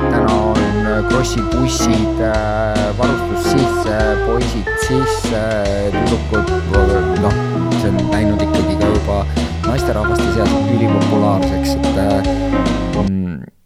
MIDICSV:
0, 0, Header, 1, 5, 480
1, 0, Start_track
1, 0, Tempo, 412655
1, 1767, Time_signature, 4, 2, 24, 8
1, 15217, End_track
2, 0, Start_track
2, 0, Title_t, "Tonewheel organ"
2, 0, Program_c, 0, 16
2, 0, Note_on_c, 0, 49, 55
2, 0, Note_on_c, 0, 60, 47
2, 0, Note_on_c, 0, 63, 50
2, 0, Note_on_c, 0, 65, 75
2, 0, Note_on_c, 0, 68, 59
2, 149, Note_off_c, 0, 65, 0
2, 166, Note_on_c, 0, 65, 86
2, 292, Note_off_c, 0, 49, 0
2, 296, Note_off_c, 0, 60, 0
2, 297, Note_off_c, 0, 63, 0
2, 305, Note_off_c, 0, 68, 0
2, 610, Note_off_c, 0, 65, 0
2, 650, Note_on_c, 0, 68, 83
2, 1093, Note_off_c, 0, 68, 0
2, 1111, Note_on_c, 0, 65, 92
2, 1563, Note_off_c, 0, 65, 0
2, 1609, Note_on_c, 0, 64, 74
2, 2053, Note_off_c, 0, 64, 0
2, 2085, Note_on_c, 0, 64, 65
2, 2684, Note_off_c, 0, 64, 0
2, 3537, Note_on_c, 0, 65, 73
2, 3990, Note_off_c, 0, 65, 0
2, 4004, Note_on_c, 0, 65, 86
2, 4452, Note_off_c, 0, 65, 0
2, 4472, Note_on_c, 0, 64, 77
2, 4549, Note_off_c, 0, 64, 0
2, 4640, Note_on_c, 0, 67, 87
2, 5092, Note_off_c, 0, 67, 0
2, 5431, Note_on_c, 0, 69, 82
2, 6038, Note_off_c, 0, 69, 0
2, 7384, Note_on_c, 0, 65, 74
2, 7530, Note_off_c, 0, 65, 0
2, 7530, Note_on_c, 0, 66, 86
2, 7672, Note_off_c, 0, 66, 0
2, 7836, Note_on_c, 0, 66, 88
2, 8298, Note_on_c, 0, 68, 80
2, 8336, Note_off_c, 0, 66, 0
2, 8783, Note_on_c, 0, 64, 75
2, 8807, Note_off_c, 0, 68, 0
2, 9260, Note_on_c, 0, 63, 88
2, 9290, Note_off_c, 0, 64, 0
2, 9743, Note_off_c, 0, 63, 0
2, 9757, Note_on_c, 0, 63, 82
2, 10361, Note_off_c, 0, 63, 0
2, 11207, Note_on_c, 0, 64, 84
2, 11281, Note_off_c, 0, 64, 0
2, 11368, Note_on_c, 0, 65, 86
2, 11511, Note_off_c, 0, 65, 0
2, 11681, Note_on_c, 0, 65, 92
2, 12148, Note_on_c, 0, 61, 80
2, 12178, Note_off_c, 0, 65, 0
2, 14674, Note_off_c, 0, 61, 0
2, 15064, Note_on_c, 0, 60, 74
2, 15071, Note_on_c, 0, 56, 61
2, 15133, Note_off_c, 0, 60, 0
2, 15138, Note_off_c, 0, 56, 0
2, 15217, End_track
3, 0, Start_track
3, 0, Title_t, "Hollow-body jazz guitar"
3, 0, Program_c, 1, 26
3, 644, Note_on_c, 1, 53, 49
3, 655, Note_on_c, 1, 60, 48
3, 661, Note_on_c, 1, 63, 57
3, 791, Note_off_c, 1, 53, 0
3, 796, Note_off_c, 1, 60, 0
3, 799, Note_off_c, 1, 63, 0
3, 2087, Note_on_c, 1, 52, 45
3, 2096, Note_on_c, 1, 58, 55
3, 2101, Note_on_c, 1, 61, 62
3, 2233, Note_off_c, 1, 52, 0
3, 2238, Note_off_c, 1, 58, 0
3, 2240, Note_off_c, 1, 61, 0
3, 4010, Note_on_c, 1, 53, 60
3, 4015, Note_on_c, 1, 57, 58
3, 4022, Note_on_c, 1, 64, 55
3, 4023, Note_on_c, 1, 67, 65
3, 4156, Note_off_c, 1, 53, 0
3, 4159, Note_off_c, 1, 57, 0
3, 4162, Note_off_c, 1, 64, 0
3, 4163, Note_off_c, 1, 67, 0
3, 6896, Note_on_c, 1, 53, 55
3, 6902, Note_on_c, 1, 57, 52
3, 6908, Note_on_c, 1, 63, 59
3, 6909, Note_on_c, 1, 67, 60
3, 7040, Note_off_c, 1, 53, 0
3, 7043, Note_off_c, 1, 57, 0
3, 7046, Note_off_c, 1, 63, 0
3, 7046, Note_off_c, 1, 67, 0
3, 10253, Note_on_c, 1, 50, 59
3, 10259, Note_on_c, 1, 54, 62
3, 10261, Note_on_c, 1, 60, 66
3, 10270, Note_on_c, 1, 64, 70
3, 10399, Note_off_c, 1, 50, 0
3, 10401, Note_off_c, 1, 54, 0
3, 10402, Note_off_c, 1, 60, 0
3, 10407, Note_off_c, 1, 64, 0
3, 12651, Note_on_c, 1, 53, 57
3, 12664, Note_on_c, 1, 63, 66
3, 13260, Note_off_c, 1, 53, 0
3, 13266, Note_off_c, 1, 63, 0
3, 14567, Note_on_c, 1, 53, 59
3, 14571, Note_on_c, 1, 60, 68
3, 14580, Note_on_c, 1, 63, 69
3, 15176, Note_off_c, 1, 53, 0
3, 15179, Note_off_c, 1, 60, 0
3, 15183, Note_off_c, 1, 63, 0
3, 15217, End_track
4, 0, Start_track
4, 0, Title_t, "Tonewheel organ"
4, 0, Program_c, 2, 16
4, 0, Note_on_c, 2, 37, 53
4, 759, Note_off_c, 2, 37, 0
4, 800, Note_on_c, 2, 32, 81
4, 1718, Note_off_c, 2, 32, 0
4, 1768, Note_on_c, 2, 36, 56
4, 2682, Note_off_c, 2, 36, 0
4, 2722, Note_on_c, 2, 31, 76
4, 3640, Note_off_c, 2, 31, 0
4, 3682, Note_on_c, 2, 29, 58
4, 4600, Note_off_c, 2, 29, 0
4, 4653, Note_on_c, 2, 33, 87
4, 5401, Note_off_c, 2, 33, 0
4, 5438, Note_on_c, 2, 33, 34
4, 5523, Note_off_c, 2, 33, 0
4, 5611, Note_on_c, 2, 30, 73
4, 6360, Note_off_c, 2, 30, 0
4, 6408, Note_on_c, 2, 30, 26
4, 6490, Note_off_c, 2, 30, 0
4, 6574, Note_on_c, 2, 29, 75
4, 7020, Note_off_c, 2, 29, 0
4, 7053, Note_on_c, 2, 38, 66
4, 7499, Note_off_c, 2, 38, 0
4, 7532, Note_on_c, 2, 40, 58
4, 8281, Note_off_c, 2, 40, 0
4, 8324, Note_on_c, 2, 41, 54
4, 8479, Note_off_c, 2, 41, 0
4, 8493, Note_on_c, 2, 47, 79
4, 9406, Note_off_c, 2, 47, 0
4, 9450, Note_on_c, 2, 39, 61
4, 10364, Note_off_c, 2, 39, 0
4, 10408, Note_on_c, 2, 38, 87
4, 11005, Note_off_c, 2, 38, 0
4, 11053, Note_on_c, 2, 40, 52
4, 11201, Note_off_c, 2, 40, 0
4, 11212, Note_on_c, 2, 38, 60
4, 11360, Note_off_c, 2, 38, 0
4, 11369, Note_on_c, 2, 37, 65
4, 12284, Note_off_c, 2, 37, 0
4, 12328, Note_on_c, 2, 44, 85
4, 13243, Note_off_c, 2, 44, 0
4, 13290, Note_on_c, 2, 37, 65
4, 14038, Note_off_c, 2, 37, 0
4, 14081, Note_on_c, 2, 37, 30
4, 14165, Note_off_c, 2, 37, 0
4, 14246, Note_on_c, 2, 32, 82
4, 14995, Note_off_c, 2, 32, 0
4, 15038, Note_on_c, 2, 33, 59
4, 15194, Note_off_c, 2, 33, 0
4, 15217, End_track
5, 0, Start_track
5, 0, Title_t, "Drums"
5, 326, Note_on_c, 9, 44, 47
5, 326, Note_on_c, 9, 51, 42
5, 329, Note_on_c, 9, 38, 56
5, 442, Note_off_c, 9, 44, 0
5, 442, Note_off_c, 9, 51, 0
5, 446, Note_off_c, 9, 38, 0
5, 642, Note_on_c, 9, 51, 62
5, 645, Note_on_c, 9, 38, 62
5, 758, Note_off_c, 9, 51, 0
5, 761, Note_off_c, 9, 38, 0
5, 1281, Note_on_c, 9, 44, 43
5, 1281, Note_on_c, 9, 51, 58
5, 1285, Note_on_c, 9, 38, 57
5, 1397, Note_off_c, 9, 44, 0
5, 1397, Note_off_c, 9, 51, 0
5, 1401, Note_off_c, 9, 38, 0
5, 1599, Note_on_c, 9, 51, 34
5, 1715, Note_off_c, 9, 51, 0
5, 1764, Note_on_c, 9, 51, 49
5, 1767, Note_on_c, 9, 36, 27
5, 1880, Note_off_c, 9, 51, 0
5, 1884, Note_off_c, 9, 36, 0
5, 2248, Note_on_c, 9, 44, 37
5, 2248, Note_on_c, 9, 51, 47
5, 2252, Note_on_c, 9, 38, 44
5, 2365, Note_off_c, 9, 44, 0
5, 2365, Note_off_c, 9, 51, 0
5, 2368, Note_off_c, 9, 38, 0
5, 2724, Note_on_c, 9, 51, 53
5, 2727, Note_on_c, 9, 36, 32
5, 2840, Note_off_c, 9, 51, 0
5, 2843, Note_off_c, 9, 36, 0
5, 3204, Note_on_c, 9, 44, 56
5, 3204, Note_on_c, 9, 51, 58
5, 3208, Note_on_c, 9, 38, 54
5, 3321, Note_off_c, 9, 44, 0
5, 3321, Note_off_c, 9, 51, 0
5, 3324, Note_off_c, 9, 38, 0
5, 3522, Note_on_c, 9, 51, 62
5, 3525, Note_on_c, 9, 38, 67
5, 3638, Note_off_c, 9, 51, 0
5, 3642, Note_off_c, 9, 38, 0
5, 4163, Note_on_c, 9, 44, 41
5, 4163, Note_on_c, 9, 51, 46
5, 4167, Note_on_c, 9, 38, 50
5, 4280, Note_off_c, 9, 44, 0
5, 4280, Note_off_c, 9, 51, 0
5, 4283, Note_off_c, 9, 38, 0
5, 4490, Note_on_c, 9, 51, 39
5, 4606, Note_off_c, 9, 51, 0
5, 4650, Note_on_c, 9, 51, 53
5, 4652, Note_on_c, 9, 36, 35
5, 4766, Note_off_c, 9, 51, 0
5, 4768, Note_off_c, 9, 36, 0
5, 5130, Note_on_c, 9, 44, 49
5, 5130, Note_on_c, 9, 51, 57
5, 5133, Note_on_c, 9, 38, 52
5, 5246, Note_off_c, 9, 44, 0
5, 5246, Note_off_c, 9, 51, 0
5, 5249, Note_off_c, 9, 38, 0
5, 5608, Note_on_c, 9, 51, 53
5, 5611, Note_on_c, 9, 36, 30
5, 5724, Note_off_c, 9, 51, 0
5, 5728, Note_off_c, 9, 36, 0
5, 6093, Note_on_c, 9, 44, 51
5, 6093, Note_on_c, 9, 51, 52
5, 6097, Note_on_c, 9, 38, 54
5, 6210, Note_off_c, 9, 44, 0
5, 6210, Note_off_c, 9, 51, 0
5, 6213, Note_off_c, 9, 38, 0
5, 6408, Note_on_c, 9, 51, 41
5, 6525, Note_off_c, 9, 51, 0
5, 6574, Note_on_c, 9, 36, 30
5, 6574, Note_on_c, 9, 51, 60
5, 6690, Note_off_c, 9, 36, 0
5, 6690, Note_off_c, 9, 51, 0
5, 7051, Note_on_c, 9, 44, 55
5, 7051, Note_on_c, 9, 51, 52
5, 7055, Note_on_c, 9, 38, 63
5, 7168, Note_off_c, 9, 44, 0
5, 7168, Note_off_c, 9, 51, 0
5, 7171, Note_off_c, 9, 38, 0
5, 7370, Note_on_c, 9, 51, 38
5, 7486, Note_off_c, 9, 51, 0
5, 7529, Note_on_c, 9, 51, 52
5, 7533, Note_on_c, 9, 36, 28
5, 7646, Note_off_c, 9, 51, 0
5, 7650, Note_off_c, 9, 36, 0
5, 7841, Note_on_c, 9, 51, 63
5, 7848, Note_on_c, 9, 36, 69
5, 7957, Note_off_c, 9, 51, 0
5, 7964, Note_off_c, 9, 36, 0
5, 8009, Note_on_c, 9, 44, 38
5, 8125, Note_off_c, 9, 44, 0
5, 8328, Note_on_c, 9, 51, 37
5, 8444, Note_off_c, 9, 51, 0
5, 8493, Note_on_c, 9, 36, 35
5, 8494, Note_on_c, 9, 51, 51
5, 8610, Note_off_c, 9, 36, 0
5, 8610, Note_off_c, 9, 51, 0
5, 8974, Note_on_c, 9, 44, 43
5, 8974, Note_on_c, 9, 51, 52
5, 8977, Note_on_c, 9, 38, 57
5, 9090, Note_off_c, 9, 44, 0
5, 9090, Note_off_c, 9, 51, 0
5, 9093, Note_off_c, 9, 38, 0
5, 9289, Note_on_c, 9, 51, 37
5, 9405, Note_off_c, 9, 51, 0
5, 9447, Note_on_c, 9, 51, 52
5, 9449, Note_on_c, 9, 36, 29
5, 9563, Note_off_c, 9, 51, 0
5, 9566, Note_off_c, 9, 36, 0
5, 9761, Note_on_c, 9, 51, 39
5, 9878, Note_off_c, 9, 51, 0
5, 9929, Note_on_c, 9, 44, 48
5, 9929, Note_on_c, 9, 51, 46
5, 9933, Note_on_c, 9, 38, 53
5, 10046, Note_off_c, 9, 44, 0
5, 10046, Note_off_c, 9, 51, 0
5, 10049, Note_off_c, 9, 38, 0
5, 10246, Note_on_c, 9, 51, 39
5, 10362, Note_off_c, 9, 51, 0
5, 10407, Note_on_c, 9, 51, 56
5, 10410, Note_on_c, 9, 36, 31
5, 10523, Note_off_c, 9, 51, 0
5, 10526, Note_off_c, 9, 36, 0
5, 10890, Note_on_c, 9, 44, 54
5, 10890, Note_on_c, 9, 51, 56
5, 10894, Note_on_c, 9, 38, 64
5, 11007, Note_off_c, 9, 44, 0
5, 11007, Note_off_c, 9, 51, 0
5, 11010, Note_off_c, 9, 38, 0
5, 11208, Note_on_c, 9, 51, 39
5, 11324, Note_off_c, 9, 51, 0
5, 11371, Note_on_c, 9, 51, 44
5, 11372, Note_on_c, 9, 36, 28
5, 11488, Note_off_c, 9, 36, 0
5, 11488, Note_off_c, 9, 51, 0
5, 11850, Note_on_c, 9, 44, 41
5, 11850, Note_on_c, 9, 51, 56
5, 11853, Note_on_c, 9, 38, 57
5, 11966, Note_off_c, 9, 44, 0
5, 11966, Note_off_c, 9, 51, 0
5, 11970, Note_off_c, 9, 38, 0
5, 12162, Note_on_c, 9, 51, 62
5, 12166, Note_on_c, 9, 38, 73
5, 12278, Note_off_c, 9, 51, 0
5, 12282, Note_off_c, 9, 38, 0
5, 12808, Note_on_c, 9, 44, 45
5, 12808, Note_on_c, 9, 51, 60
5, 12812, Note_on_c, 9, 38, 57
5, 12925, Note_off_c, 9, 44, 0
5, 12925, Note_off_c, 9, 51, 0
5, 12928, Note_off_c, 9, 38, 0
5, 13288, Note_on_c, 9, 51, 51
5, 13291, Note_on_c, 9, 36, 30
5, 13405, Note_off_c, 9, 51, 0
5, 13408, Note_off_c, 9, 36, 0
5, 13766, Note_on_c, 9, 44, 51
5, 13766, Note_on_c, 9, 51, 47
5, 13769, Note_on_c, 9, 38, 48
5, 13882, Note_off_c, 9, 44, 0
5, 13882, Note_off_c, 9, 51, 0
5, 13886, Note_off_c, 9, 38, 0
5, 14077, Note_on_c, 9, 51, 40
5, 14193, Note_off_c, 9, 51, 0
5, 14241, Note_on_c, 9, 51, 59
5, 14247, Note_on_c, 9, 36, 32
5, 14357, Note_off_c, 9, 51, 0
5, 14364, Note_off_c, 9, 36, 0
5, 14723, Note_on_c, 9, 44, 49
5, 14723, Note_on_c, 9, 51, 56
5, 14726, Note_on_c, 9, 38, 60
5, 14839, Note_off_c, 9, 44, 0
5, 14839, Note_off_c, 9, 51, 0
5, 14843, Note_off_c, 9, 38, 0
5, 15041, Note_on_c, 9, 51, 42
5, 15157, Note_off_c, 9, 51, 0
5, 15217, End_track
0, 0, End_of_file